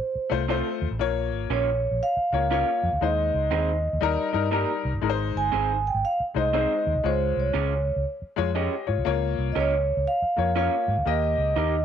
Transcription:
Already playing: C5
0.15 muted fingered electric bass stroke
0.29 C2 A3 F4 C5
0.48 A3 C4 F4 A4 C5
0.82 D#2
0.91 A1
0.99 A#1 A#3 F4 C#5
1.32 G#1
1.50 A#1 C#4 F4 A#4 C#5
1.91 A#1
2.03 F5
2.17 muted fingered electric bass stroke
2.32 C#2 A#3 F4 C#5
2.50 A#3 C#4 F4 A#4 C#5 F5
2.83 F2
2.93 D2
3.01 D#2 G#3 D#4 C5 D#5
3.34 C#2
3.51 D#2 C4 D#4 G#4 C5
3.93 D#2
4.01 D#2 G3 D#4 A#4
4.18 muted fingered electric bass stroke
4.32 G2 G3 D#4 A#4
4.51 G3 A#3 D#4 G4 A#4
4.85 C2
4.93 G1
5.01 G#1 G#3 D#4 A#4
5.10 C5
5.35 G1 G#5
5.52 G#1 C4 D#4 G#4 C5
5.87 G5
5.94 G#1
6.05 F5
6.20 muted fingered electric bass stroke
6.34 C2 G#3 D#4 C5 D#5
6.53 G#3 C4 D#4 G#4 C5
6.87 D#2
6.95 C2
7.04 C#2 G#3 F4 C5 C#5
7.37 C2 C#5
7.53 C#2 C#4 F4 G#4 C#5
7.96 C#2
8.22 muted fingered electric bass stroke
8.36 F2 G#3 F4 C#5
8.55 C#4 F4 G4 G#4 C#5 D#5
8.87 G#2 F4 C#5
8.98 C2
9.05 C#2 A#3 F4 C#5
9.38 C2
9.52 C#2 C#4 F4 A#4 D#5
9.57 C#5
9.97 C#2
10.07 F5
10.22 muted fingered electric bass stroke
10.36 F2 A#3 F4 C#5
10.55 A#3 C#4 F4 A#4 C#5
10.59 F5
10.88 G#2
10.97 D2
11.05 D#2 A#3 G4 D#5
11.38 C#2
11.56 D#2 D#4 G4 A#4 D#5

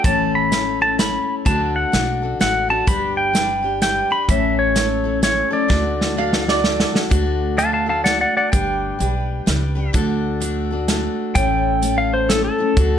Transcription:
0.04 A1 A2 E3 A3 C#4 E4 A4 A5, kick, closed hi-hat
0.35 B5
0.51 A3 C#4 E4 A4, snare, closed hi-hat
0.81 A3 E4 A4 A5
0.99 A3 C#4 E4 A4 B5, snare, closed hi-hat
1.45 D2 D3 A3 D4 F#4 A4 A5, kick, closed hi-hat
1.76 F#5
1.92 B1 A3 D4 F#4 A4, snare, closed hi-hat
2.22 D4 F#4 A4
2.39 A1 A3 D4 F#4 A4 F#5, snare, closed hi-hat
2.69 D4 F#4 A4 A5
2.87 G1 G3 D4 G4 B4 B5, kick, closed hi-hat
3.17 G5
3.34 G3 D4 G4 B4, snare, closed hi-hat
3.63 D4 G4 B4
3.81 G3 D4 G4 B4 G5, snare, closed hi-hat
4.10 D4 G4 B4 B5
4.28 A1 A2 E3 A3 C#4 E4 A4 E5, kick, closed hi-hat
4.59 C#5
4.75 A3 C#4 E4 A4, snare, closed hi-hat
5.04 A3 C#4 E4 A4
5.22 A3 C#4 E4 A4 C#5, snare, closed hi-hat
5.51 A3 C#4 E4 A4 D5
5.68 D2 D3 A3 D4 F#4 A4, kick, snare
6.01 snare
6.16 A3 D4 F#4 A4 F5
6.33 snare
6.45 D4 F#4 A4 D5, snare
6.63 A3 D4 F#4 A4, snare
6.80 snare
6.91 D4 F#4 A4
6.95 snare
7.10 D2 D3 A3 D4 F#4 A4, kick, closed hi-hat
7.57 A3 D4 F#4 A4 F5 A5, closed hi-hat
7.73 F5 A5
7.86 D4 F#4 A4 F5 A5
8.04 A3 D4 F#4 A4 D5 F#5, snare, closed hi-hat
8.21 D5 F#5
8.37 D5 F#5
8.52 G1 G3 D4 G4 B4 G5, kick, closed hi-hat
8.99 B1 G3 D4 G4 B4, closed hi-hat
9.46 C#2 G3 D4 G4 B4, snare, closed hi-hat
9.75 D4 G4 B4
9.93 D2 D3 A3 D4 F#4 A4, kick, closed hi-hat
10.40 A3 D4 F#4 A4, closed hi-hat
10.71 D4 F#4 A4
10.88 A3 D4 F#4 A4, snare, closed hi-hat
11.35 A1 A2 E3 A3 C#4 E4 A4 G5, kick, closed hi-hat
11.82 A3 C#4 E4 A4, closed hi-hat
11.98 F5
12.14 C5
12.29 A3 C#4 E4 A4, snare, closed hi-hat
12.44 A4
12.58 A3 C#4 E4 A4
12.77 D2 D3 A3 D4 F#4 A4, kick, closed hi-hat

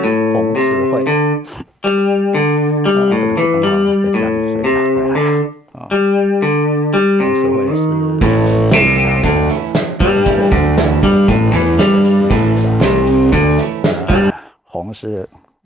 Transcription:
0.04 A2
0.56 C3
1.07 D3
1.84 G3
2.34 D3
2.85 G3
3.12 A2
3.37 E3
3.63 G3
4.14 A2
4.64 C3
5.15 D3
5.91 G3
6.42 D3
6.94 G3
7.20 C3
7.71 D#3
8.21 A1 A2 E3 A3 C#4 E4, kick, closed hi-hat
8.46 muted clean electric guitar stroke, closed hi-hat
8.71 C2 C3 E3 A3 C#4 E4, snare, closed hi-hat
8.97 muted clean electric guitar stroke, closed hi-hat
9.23 D2 D3, kick, closed hi-hat
9.49 E3 A3 C#4 E4, closed hi-hat
9.75 snare, closed hi-hat
10.00 G2 G3, kick, closed hi-hat
10.26 E3 A3 C#4 E4, kick, closed hi-hat
10.52 D2 D3, muted clean electric guitar stroke, kick, closed hi-hat
10.77 E3 A3 C#4 E4, snare, closed hi-hat
11.03 G2 G3, muted clean electric guitar stroke, kick, closed hi-hat
11.28 A1 A2, kick, closed hi-hat
11.53 E2 E3 A3 C#4 E4, closed hi-hat
11.79 G2 G3, muted clean electric guitar stroke, snare, closed hi-hat
12.05 muted clean electric guitar stroke, closed hi-hat
12.30 A1 A2 E3 A3 C#4 E4, kick, closed hi-hat
12.56 muted clean electric guitar stroke, closed hi-hat
12.81 C2 C3 E3 A3 C#4 E4, snare, closed hi-hat
13.07 closed hi-hat
13.32 D2 D3, kick, closed hi-hat
13.58 E3 A3 C#4 E4, closed hi-hat
13.84 muted clean electric guitar stroke, snare, closed hi-hat
14.08 G2 G3, muted clean electric guitar stroke, kick, closed hi-hat

